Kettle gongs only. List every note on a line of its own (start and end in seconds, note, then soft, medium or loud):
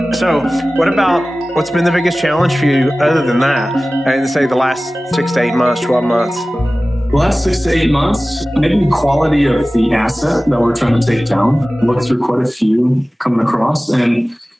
0.00 1.69 F3 medium
0.00 0.40 F4 medium
0.44 0.52 B3 soft
1.07 3.02 F4 medium
1.73 1.81 B3 soft
2.39 4.39 C#3 medium
3.06 3.14 B3 soft
3.75 5.79 C#4 medium
4.42 4.50 B3 soft
5.11 7.23 F3 medium
5.82 5.90 B3 soft
6.54 8.67 A#4 medium
6.59 10.87 A#1 medium
7.28 7.36 B3 soft
8.73 8.81 B3 soft
9.44 11.57 A#4 medium
10.16 10.24 B3 soft
10.88 12.12 A#2 medium
11.61 11.69 B3 soft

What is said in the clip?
So, what about What's been the biggest challenge for you other than that? And say the last six to eight months, 12 months? The last six to eight months, maybe quality of the asset that we're trying to take down. Look through quite a few coming across and